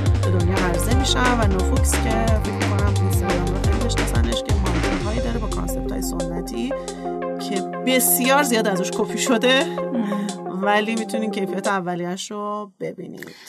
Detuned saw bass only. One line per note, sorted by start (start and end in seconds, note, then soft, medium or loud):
0.00 0.56 G2 medium
0.57 0.73 G1 medium
0.74 1.24 G1 loud
1.25 1.58 G1 medium
1.59 2.09 C#2 loud
2.11 2.26 G1 loud
2.28 2.43 G1 loud
2.45 3.29 G2 medium
3.30 3.46 G1 loud
3.47 3.97 G1 loud
3.98 4.31 G1 medium
4.49 4.99 A#1 loud